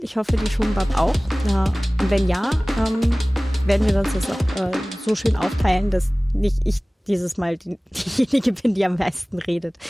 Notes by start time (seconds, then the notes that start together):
0.29 F1, kick, closed hi-hat
0.37 snare, tambourine
0.46 cross-stick, closed hi-hat, tambourine
0.62 snare, closed hi-hat
0.80 cross-stick, closed hi-hat, tambourine
0.90 snare
0.97 closed hi-hat
1.06 snare
1.14 C2, kick, closed hi-hat, tambourine
1.32 snare, closed hi-hat
1.40 tambourine
1.49 closed hi-hat, tambourine
1.66 A#1, kick, closed hi-hat
1.75 snare, closed hi-hat, tambourine
1.83 closed hi-hat, tambourine
2.00 snare, closed hi-hat
2.09 tambourine
2.18 closed hi-hat, tambourine
2.34 closed hi-hat
2.43 snare, tambourine
2.51 F1, kick, closed hi-hat, tambourine
2.60 cross-stick
2.68 snare, closed hi-hat
2.77 kick, tambourine
2.85 closed hi-hat, tambourine
2.95 cross-stick
3.02 C2, kick, closed hi-hat
3.12 snare, tambourine
3.20 cross-stick, closed hi-hat, tambourine
3.36 snare, closed hi-hat
3.54 cross-stick, closed hi-hat, tambourine
3.71 closed hi-hat
3.81 snare
3.89 G1, kick, closed hi-hat, tambourine
4.06 snare, closed hi-hat
4.14 tambourine
4.23 snare, closed hi-hat, tambourine
4.27 snare, closed hi-hat
4.32 snare, closed hi-hat
4.40 kick, closed hi-hat
4.49 snare, tambourine
4.57 closed hi-hat, tambourine
4.74 snare, closed hi-hat
4.83 tambourine
4.92 closed hi-hat, tambourine
5.09 closed hi-hat
5.17 tambourine
5.26 kick, closed hi-hat, tambourine
5.34 cross-stick
5.43 snare, closed hi-hat
5.52 kick, tambourine
5.60 F1, kick